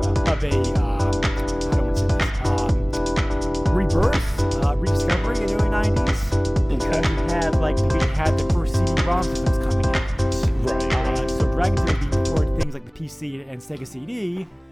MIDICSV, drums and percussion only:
0, 0, Header, 1, 2, 480
1, 0, Start_track
1, 0, Key_signature, 1, "minor"
1, 0, Tempo, 483871
1, 1708, Time_signature, 4, 2, 24, 8
1, 12532, End_track
2, 0, Start_track
2, 0, Title_t, "Drums"
2, 27, Note_on_c, 9, 45, 79
2, 30, Note_on_c, 9, 69, 89
2, 126, Note_off_c, 9, 45, 0
2, 129, Note_off_c, 9, 69, 0
2, 156, Note_on_c, 9, 42, 54
2, 157, Note_on_c, 9, 36, 64
2, 159, Note_on_c, 9, 69, 37
2, 255, Note_off_c, 9, 42, 0
2, 256, Note_off_c, 9, 36, 0
2, 258, Note_off_c, 9, 69, 0
2, 267, Note_on_c, 9, 39, 106
2, 267, Note_on_c, 9, 42, 44
2, 268, Note_on_c, 9, 36, 112
2, 270, Note_on_c, 9, 69, 52
2, 366, Note_off_c, 9, 39, 0
2, 366, Note_off_c, 9, 42, 0
2, 367, Note_off_c, 9, 36, 0
2, 369, Note_off_c, 9, 69, 0
2, 399, Note_on_c, 9, 69, 36
2, 498, Note_off_c, 9, 69, 0
2, 508, Note_on_c, 9, 45, 72
2, 510, Note_on_c, 9, 69, 91
2, 607, Note_off_c, 9, 45, 0
2, 609, Note_off_c, 9, 69, 0
2, 638, Note_on_c, 9, 42, 57
2, 641, Note_on_c, 9, 69, 41
2, 737, Note_off_c, 9, 42, 0
2, 740, Note_off_c, 9, 69, 0
2, 748, Note_on_c, 9, 36, 110
2, 750, Note_on_c, 9, 42, 46
2, 753, Note_on_c, 9, 69, 54
2, 848, Note_off_c, 9, 36, 0
2, 849, Note_off_c, 9, 42, 0
2, 852, Note_off_c, 9, 69, 0
2, 990, Note_on_c, 9, 45, 80
2, 992, Note_on_c, 9, 69, 87
2, 1089, Note_off_c, 9, 45, 0
2, 1091, Note_off_c, 9, 69, 0
2, 1118, Note_on_c, 9, 42, 56
2, 1121, Note_on_c, 9, 69, 37
2, 1217, Note_off_c, 9, 42, 0
2, 1220, Note_off_c, 9, 69, 0
2, 1228, Note_on_c, 9, 36, 116
2, 1229, Note_on_c, 9, 39, 109
2, 1229, Note_on_c, 9, 42, 45
2, 1232, Note_on_c, 9, 69, 50
2, 1327, Note_off_c, 9, 36, 0
2, 1328, Note_off_c, 9, 39, 0
2, 1328, Note_off_c, 9, 42, 0
2, 1331, Note_off_c, 9, 69, 0
2, 1361, Note_on_c, 9, 69, 38
2, 1460, Note_off_c, 9, 69, 0
2, 1471, Note_on_c, 9, 69, 94
2, 1571, Note_off_c, 9, 69, 0
2, 1599, Note_on_c, 9, 42, 55
2, 1602, Note_on_c, 9, 69, 38
2, 1699, Note_off_c, 9, 42, 0
2, 1701, Note_off_c, 9, 69, 0
2, 1708, Note_on_c, 9, 36, 122
2, 1711, Note_on_c, 9, 42, 43
2, 1713, Note_on_c, 9, 69, 54
2, 1807, Note_off_c, 9, 36, 0
2, 1810, Note_off_c, 9, 42, 0
2, 1813, Note_off_c, 9, 69, 0
2, 1949, Note_on_c, 9, 45, 77
2, 1952, Note_on_c, 9, 69, 93
2, 2049, Note_off_c, 9, 45, 0
2, 2051, Note_off_c, 9, 69, 0
2, 2077, Note_on_c, 9, 36, 68
2, 2078, Note_on_c, 9, 42, 54
2, 2081, Note_on_c, 9, 69, 41
2, 2176, Note_off_c, 9, 36, 0
2, 2177, Note_off_c, 9, 42, 0
2, 2180, Note_off_c, 9, 69, 0
2, 2188, Note_on_c, 9, 36, 115
2, 2191, Note_on_c, 9, 39, 114
2, 2191, Note_on_c, 9, 42, 42
2, 2193, Note_on_c, 9, 69, 52
2, 2287, Note_off_c, 9, 36, 0
2, 2290, Note_off_c, 9, 39, 0
2, 2290, Note_off_c, 9, 42, 0
2, 2293, Note_off_c, 9, 69, 0
2, 2322, Note_on_c, 9, 69, 38
2, 2421, Note_off_c, 9, 69, 0
2, 2431, Note_on_c, 9, 45, 76
2, 2434, Note_on_c, 9, 69, 96
2, 2530, Note_off_c, 9, 45, 0
2, 2533, Note_off_c, 9, 69, 0
2, 2559, Note_on_c, 9, 42, 54
2, 2562, Note_on_c, 9, 69, 41
2, 2658, Note_off_c, 9, 42, 0
2, 2661, Note_off_c, 9, 69, 0
2, 2668, Note_on_c, 9, 36, 118
2, 2670, Note_on_c, 9, 42, 45
2, 2673, Note_on_c, 9, 69, 54
2, 2767, Note_off_c, 9, 36, 0
2, 2770, Note_off_c, 9, 42, 0
2, 2772, Note_off_c, 9, 69, 0
2, 2912, Note_on_c, 9, 69, 95
2, 3011, Note_off_c, 9, 69, 0
2, 3038, Note_on_c, 9, 42, 54
2, 3041, Note_on_c, 9, 69, 39
2, 3137, Note_off_c, 9, 42, 0
2, 3140, Note_off_c, 9, 69, 0
2, 3148, Note_on_c, 9, 36, 123
2, 3151, Note_on_c, 9, 39, 108
2, 3151, Note_on_c, 9, 42, 42
2, 3153, Note_on_c, 9, 69, 53
2, 3247, Note_off_c, 9, 36, 0
2, 3250, Note_off_c, 9, 39, 0
2, 3250, Note_off_c, 9, 42, 0
2, 3252, Note_off_c, 9, 69, 0
2, 3281, Note_on_c, 9, 69, 38
2, 3381, Note_off_c, 9, 69, 0
2, 3391, Note_on_c, 9, 69, 95
2, 3491, Note_off_c, 9, 69, 0
2, 3519, Note_on_c, 9, 42, 52
2, 3522, Note_on_c, 9, 69, 38
2, 3618, Note_off_c, 9, 42, 0
2, 3621, Note_off_c, 9, 69, 0
2, 3628, Note_on_c, 9, 36, 121
2, 3629, Note_on_c, 9, 42, 42
2, 3632, Note_on_c, 9, 69, 54
2, 3727, Note_off_c, 9, 36, 0
2, 3728, Note_off_c, 9, 42, 0
2, 3731, Note_off_c, 9, 69, 0
2, 3869, Note_on_c, 9, 45, 81
2, 3872, Note_on_c, 9, 69, 95
2, 3968, Note_off_c, 9, 45, 0
2, 3971, Note_off_c, 9, 69, 0
2, 3996, Note_on_c, 9, 36, 69
2, 3998, Note_on_c, 9, 42, 51
2, 4001, Note_on_c, 9, 69, 40
2, 4095, Note_off_c, 9, 36, 0
2, 4097, Note_off_c, 9, 42, 0
2, 4100, Note_off_c, 9, 69, 0
2, 4107, Note_on_c, 9, 36, 120
2, 4109, Note_on_c, 9, 39, 104
2, 4109, Note_on_c, 9, 42, 41
2, 4111, Note_on_c, 9, 69, 52
2, 4207, Note_off_c, 9, 36, 0
2, 4208, Note_off_c, 9, 39, 0
2, 4208, Note_off_c, 9, 42, 0
2, 4211, Note_off_c, 9, 69, 0
2, 4241, Note_on_c, 9, 69, 39
2, 4340, Note_off_c, 9, 69, 0
2, 4348, Note_on_c, 9, 45, 77
2, 4351, Note_on_c, 9, 69, 92
2, 4447, Note_off_c, 9, 45, 0
2, 4450, Note_off_c, 9, 69, 0
2, 4478, Note_on_c, 9, 42, 55
2, 4481, Note_on_c, 9, 69, 41
2, 4577, Note_off_c, 9, 42, 0
2, 4580, Note_off_c, 9, 69, 0
2, 4588, Note_on_c, 9, 36, 119
2, 4590, Note_on_c, 9, 42, 43
2, 4592, Note_on_c, 9, 69, 55
2, 4687, Note_off_c, 9, 36, 0
2, 4689, Note_off_c, 9, 42, 0
2, 4692, Note_off_c, 9, 69, 0
2, 4828, Note_on_c, 9, 45, 89
2, 4831, Note_on_c, 9, 69, 97
2, 4927, Note_off_c, 9, 45, 0
2, 4930, Note_off_c, 9, 69, 0
2, 4959, Note_on_c, 9, 42, 51
2, 4961, Note_on_c, 9, 69, 42
2, 5058, Note_off_c, 9, 42, 0
2, 5060, Note_off_c, 9, 69, 0
2, 5068, Note_on_c, 9, 36, 125
2, 5069, Note_on_c, 9, 39, 108
2, 5069, Note_on_c, 9, 42, 41
2, 5072, Note_on_c, 9, 69, 52
2, 5167, Note_off_c, 9, 36, 0
2, 5168, Note_off_c, 9, 39, 0
2, 5168, Note_off_c, 9, 42, 0
2, 5171, Note_off_c, 9, 69, 0
2, 5200, Note_on_c, 9, 69, 39
2, 5299, Note_off_c, 9, 69, 0
2, 5311, Note_on_c, 9, 69, 101
2, 5410, Note_off_c, 9, 69, 0
2, 5438, Note_on_c, 9, 42, 49
2, 5441, Note_on_c, 9, 69, 39
2, 5537, Note_off_c, 9, 42, 0
2, 5540, Note_off_c, 9, 69, 0
2, 5548, Note_on_c, 9, 36, 117
2, 5549, Note_on_c, 9, 42, 44
2, 5551, Note_on_c, 9, 69, 53
2, 5647, Note_off_c, 9, 36, 0
2, 5648, Note_off_c, 9, 42, 0
2, 5651, Note_off_c, 9, 69, 0
2, 5789, Note_on_c, 9, 45, 86
2, 5792, Note_on_c, 9, 69, 95
2, 5888, Note_off_c, 9, 45, 0
2, 5891, Note_off_c, 9, 69, 0
2, 5916, Note_on_c, 9, 36, 64
2, 5919, Note_on_c, 9, 42, 54
2, 5922, Note_on_c, 9, 69, 41
2, 6015, Note_off_c, 9, 36, 0
2, 6018, Note_off_c, 9, 42, 0
2, 6021, Note_off_c, 9, 69, 0
2, 6028, Note_on_c, 9, 36, 111
2, 6030, Note_on_c, 9, 39, 101
2, 6030, Note_on_c, 9, 42, 41
2, 6032, Note_on_c, 9, 69, 55
2, 6127, Note_off_c, 9, 36, 0
2, 6129, Note_off_c, 9, 39, 0
2, 6129, Note_off_c, 9, 42, 0
2, 6132, Note_off_c, 9, 69, 0
2, 6161, Note_on_c, 9, 69, 36
2, 6260, Note_off_c, 9, 69, 0
2, 6268, Note_on_c, 9, 45, 80
2, 6271, Note_on_c, 9, 69, 89
2, 6368, Note_off_c, 9, 45, 0
2, 6370, Note_off_c, 9, 69, 0
2, 6398, Note_on_c, 9, 42, 55
2, 6401, Note_on_c, 9, 69, 42
2, 6497, Note_off_c, 9, 42, 0
2, 6500, Note_off_c, 9, 69, 0
2, 6508, Note_on_c, 9, 36, 118
2, 6510, Note_on_c, 9, 42, 46
2, 6512, Note_on_c, 9, 69, 54
2, 6607, Note_off_c, 9, 36, 0
2, 6609, Note_off_c, 9, 42, 0
2, 6612, Note_off_c, 9, 69, 0
2, 6751, Note_on_c, 9, 69, 93
2, 6850, Note_off_c, 9, 69, 0
2, 6877, Note_on_c, 9, 42, 54
2, 6880, Note_on_c, 9, 69, 40
2, 6976, Note_off_c, 9, 42, 0
2, 6979, Note_off_c, 9, 69, 0
2, 6988, Note_on_c, 9, 36, 125
2, 6989, Note_on_c, 9, 39, 98
2, 6989, Note_on_c, 9, 42, 41
2, 6991, Note_on_c, 9, 69, 52
2, 7087, Note_off_c, 9, 36, 0
2, 7088, Note_off_c, 9, 39, 0
2, 7088, Note_off_c, 9, 42, 0
2, 7091, Note_off_c, 9, 69, 0
2, 7120, Note_on_c, 9, 69, 38
2, 7220, Note_off_c, 9, 69, 0
2, 7230, Note_on_c, 9, 69, 96
2, 7329, Note_off_c, 9, 69, 0
2, 7358, Note_on_c, 9, 42, 55
2, 7360, Note_on_c, 9, 69, 39
2, 7457, Note_off_c, 9, 42, 0
2, 7460, Note_off_c, 9, 69, 0
2, 7468, Note_on_c, 9, 36, 110
2, 7469, Note_on_c, 9, 42, 44
2, 7472, Note_on_c, 9, 69, 52
2, 7568, Note_off_c, 9, 36, 0
2, 7568, Note_off_c, 9, 42, 0
2, 7571, Note_off_c, 9, 69, 0
2, 7708, Note_on_c, 9, 45, 86
2, 7711, Note_on_c, 9, 69, 91
2, 7807, Note_off_c, 9, 45, 0
2, 7810, Note_off_c, 9, 69, 0
2, 7837, Note_on_c, 9, 36, 60
2, 7837, Note_on_c, 9, 42, 53
2, 7840, Note_on_c, 9, 69, 38
2, 7936, Note_off_c, 9, 36, 0
2, 7937, Note_off_c, 9, 42, 0
2, 7939, Note_off_c, 9, 69, 0
2, 7948, Note_on_c, 9, 39, 99
2, 7948, Note_on_c, 9, 42, 43
2, 7949, Note_on_c, 9, 36, 111
2, 7951, Note_on_c, 9, 69, 55
2, 8047, Note_off_c, 9, 39, 0
2, 8047, Note_off_c, 9, 42, 0
2, 8048, Note_off_c, 9, 36, 0
2, 8050, Note_off_c, 9, 69, 0
2, 8080, Note_on_c, 9, 69, 38
2, 8179, Note_off_c, 9, 69, 0
2, 8189, Note_on_c, 9, 45, 82
2, 8191, Note_on_c, 9, 69, 88
2, 8288, Note_off_c, 9, 45, 0
2, 8291, Note_off_c, 9, 69, 0
2, 8317, Note_on_c, 9, 42, 57
2, 8320, Note_on_c, 9, 69, 41
2, 8416, Note_off_c, 9, 42, 0
2, 8419, Note_off_c, 9, 69, 0
2, 8429, Note_on_c, 9, 36, 113
2, 8429, Note_on_c, 9, 42, 47
2, 8432, Note_on_c, 9, 69, 54
2, 8528, Note_off_c, 9, 36, 0
2, 8529, Note_off_c, 9, 42, 0
2, 8531, Note_off_c, 9, 69, 0
2, 8670, Note_on_c, 9, 45, 96
2, 8672, Note_on_c, 9, 69, 86
2, 8769, Note_off_c, 9, 45, 0
2, 8772, Note_off_c, 9, 69, 0
2, 8799, Note_on_c, 9, 42, 53
2, 8801, Note_on_c, 9, 69, 37
2, 8898, Note_off_c, 9, 42, 0
2, 8900, Note_off_c, 9, 69, 0
2, 8909, Note_on_c, 9, 36, 115
2, 8909, Note_on_c, 9, 39, 98
2, 8909, Note_on_c, 9, 42, 43
2, 8912, Note_on_c, 9, 69, 52
2, 9008, Note_off_c, 9, 36, 0
2, 9009, Note_off_c, 9, 39, 0
2, 9009, Note_off_c, 9, 42, 0
2, 9011, Note_off_c, 9, 69, 0
2, 9040, Note_on_c, 9, 69, 36
2, 9139, Note_off_c, 9, 69, 0
2, 9152, Note_on_c, 9, 69, 91
2, 9252, Note_off_c, 9, 69, 0
2, 9279, Note_on_c, 9, 42, 54
2, 9282, Note_on_c, 9, 69, 39
2, 9378, Note_off_c, 9, 42, 0
2, 9381, Note_off_c, 9, 69, 0
2, 9389, Note_on_c, 9, 36, 108
2, 9389, Note_on_c, 9, 42, 47
2, 9391, Note_on_c, 9, 69, 51
2, 9488, Note_off_c, 9, 36, 0
2, 9488, Note_off_c, 9, 42, 0
2, 9491, Note_off_c, 9, 69, 0
2, 9628, Note_on_c, 9, 45, 79
2, 9630, Note_on_c, 9, 69, 82
2, 9727, Note_off_c, 9, 45, 0
2, 9730, Note_off_c, 9, 69, 0
2, 9757, Note_on_c, 9, 42, 57
2, 9758, Note_on_c, 9, 36, 60
2, 9759, Note_on_c, 9, 69, 36
2, 9856, Note_off_c, 9, 42, 0
2, 9857, Note_off_c, 9, 36, 0
2, 9858, Note_off_c, 9, 69, 0
2, 9869, Note_on_c, 9, 36, 103
2, 9869, Note_on_c, 9, 39, 98
2, 9869, Note_on_c, 9, 42, 44
2, 9872, Note_on_c, 9, 69, 50
2, 9968, Note_off_c, 9, 36, 0
2, 9969, Note_off_c, 9, 39, 0
2, 9969, Note_off_c, 9, 42, 0
2, 9971, Note_off_c, 9, 69, 0
2, 9999, Note_on_c, 9, 69, 35
2, 10098, Note_off_c, 9, 69, 0
2, 10108, Note_on_c, 9, 45, 75
2, 10111, Note_on_c, 9, 69, 85
2, 10207, Note_off_c, 9, 45, 0
2, 10210, Note_off_c, 9, 69, 0
2, 10237, Note_on_c, 9, 42, 58
2, 10240, Note_on_c, 9, 69, 38
2, 10337, Note_off_c, 9, 42, 0
2, 10339, Note_off_c, 9, 69, 0
2, 10349, Note_on_c, 9, 36, 112
2, 10349, Note_on_c, 9, 42, 50
2, 10352, Note_on_c, 9, 69, 53
2, 10448, Note_off_c, 9, 36, 0
2, 10449, Note_off_c, 9, 42, 0
2, 10451, Note_off_c, 9, 69, 0
2, 10591, Note_on_c, 9, 69, 90
2, 10690, Note_off_c, 9, 69, 0
2, 10717, Note_on_c, 9, 42, 57
2, 10720, Note_on_c, 9, 69, 37
2, 10817, Note_off_c, 9, 42, 0
2, 10819, Note_off_c, 9, 69, 0
2, 10828, Note_on_c, 9, 39, 94
2, 10828, Note_on_c, 9, 42, 44
2, 10829, Note_on_c, 9, 36, 115
2, 10831, Note_on_c, 9, 69, 48
2, 10927, Note_off_c, 9, 39, 0
2, 10927, Note_off_c, 9, 42, 0
2, 10928, Note_off_c, 9, 36, 0
2, 10930, Note_off_c, 9, 69, 0
2, 10959, Note_on_c, 9, 69, 36
2, 11058, Note_off_c, 9, 69, 0
2, 11069, Note_on_c, 9, 69, 93
2, 11169, Note_off_c, 9, 69, 0
2, 11196, Note_on_c, 9, 42, 56
2, 11198, Note_on_c, 9, 69, 36
2, 11295, Note_off_c, 9, 42, 0
2, 11297, Note_off_c, 9, 69, 0
2, 11309, Note_on_c, 9, 36, 109
2, 11309, Note_on_c, 9, 42, 45
2, 11311, Note_on_c, 9, 69, 51
2, 11408, Note_off_c, 9, 36, 0
2, 11408, Note_off_c, 9, 42, 0
2, 11411, Note_off_c, 9, 69, 0
2, 11547, Note_on_c, 9, 45, 79
2, 11550, Note_on_c, 9, 69, 86
2, 11647, Note_off_c, 9, 45, 0
2, 11649, Note_off_c, 9, 69, 0
2, 11677, Note_on_c, 9, 36, 60
2, 11678, Note_on_c, 9, 42, 57
2, 11681, Note_on_c, 9, 69, 36
2, 11776, Note_off_c, 9, 36, 0
2, 11777, Note_off_c, 9, 42, 0
2, 11780, Note_off_c, 9, 69, 0
2, 11788, Note_on_c, 9, 36, 108
2, 11789, Note_on_c, 9, 39, 98
2, 11789, Note_on_c, 9, 42, 46
2, 11792, Note_on_c, 9, 69, 52
2, 11888, Note_off_c, 9, 36, 0
2, 11889, Note_off_c, 9, 39, 0
2, 11889, Note_off_c, 9, 42, 0
2, 11891, Note_off_c, 9, 69, 0
2, 11920, Note_on_c, 9, 69, 33
2, 12019, Note_off_c, 9, 69, 0
2, 12028, Note_on_c, 9, 45, 73
2, 12031, Note_on_c, 9, 69, 86
2, 12127, Note_off_c, 9, 45, 0
2, 12130, Note_off_c, 9, 69, 0
2, 12156, Note_on_c, 9, 42, 60
2, 12159, Note_on_c, 9, 69, 39
2, 12255, Note_off_c, 9, 42, 0
2, 12258, Note_off_c, 9, 69, 0
2, 12268, Note_on_c, 9, 36, 112
2, 12268, Note_on_c, 9, 42, 48
2, 12271, Note_on_c, 9, 69, 52
2, 12367, Note_off_c, 9, 36, 0
2, 12367, Note_off_c, 9, 42, 0
2, 12370, Note_off_c, 9, 69, 0
2, 12532, End_track
0, 0, End_of_file